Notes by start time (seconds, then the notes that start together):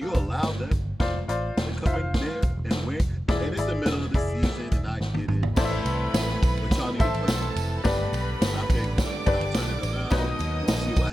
Already playing: F4 A4 D5
0.14 F1, kick, closed hi-hat
0.28 F1
0.43 G1, snare, closed hi-hat
0.71 G1, kick, closed hi-hat
1.00 F1 F4 C5 D5, kick, snare, closed hi-hat
1.28 A1 F4 C5 D5, closed hi-hat
1.57 E1, snare, closed hi-hat
1.71 snare
1.85 F1 F4 C5 E5, kick, closed hi-hat
1.93 F5
2.14 kick, snare, closed hi-hat
2.42 E1, kick, closed hi-hat
2.58 E1
2.71 F1, snare, closed hi-hat
2.99 F1, kick, closed hi-hat
3.28 E1 E3 E4 G#4 D5, kick, snare, closed hi-hat
3.57 G#1 E4 G#4 D5, closed hi-hat
3.86 E1, snare, closed hi-hat
4.00 snare
4.14 F1 E4 G#4 D5, kick, closed hi-hat
4.43 kick, snare, closed hi-hat
4.72 E1, kick, closed hi-hat
4.86 E1
5.00 G#1, snare
5.14 high tom
5.28 G#1, mid tom
5.43 floor tom
5.56 A1 A2 E3 A3 C4 E4 A4 B4 C5 D5 B5, kick, snare, crash, tambourine
5.64 E5
5.85 C2, ride, tambourine
6.14 A1, snare, ride, tambourine
6.28 snare
6.43 B1, kick, ride, tambourine
6.57 ride
6.71 kick, snare, ride, tambourine
6.99 A1 E4 A4 C5 E5 A5, kick, ride, tambourine
7.14 A1, ride
7.28 B1, snare, ride, tambourine
7.56 F1, ride, tambourine
7.84 G1 G2 D3 G3 B3 D4 G4 B4 D5 B5, kick, snare, ride, tambourine
8.13 B1, ride, tambourine
8.41 G1, snare, ride, tambourine
8.56 snare
8.70 A1, kick, ride, tambourine
8.84 ride
8.97 D5 D6, kick, snare, ride, tambourine
9.26 G1 D4 G4 B4 D5, kick, ride, tambourine
9.41 G1, ride
9.54 B1, snare, ride, tambourine
9.83 A1, ride, tambourine
10.10 B1 B2 D#3 F#3 D#4 F#4 B4 C#5 D#5 D#6, kick, snare, ride, tambourine
10.18 D#5
10.39 D#2, ride, tambourine
10.68 A#1, snare, ride, tambourine
10.96 B1, kick, ride, tambourine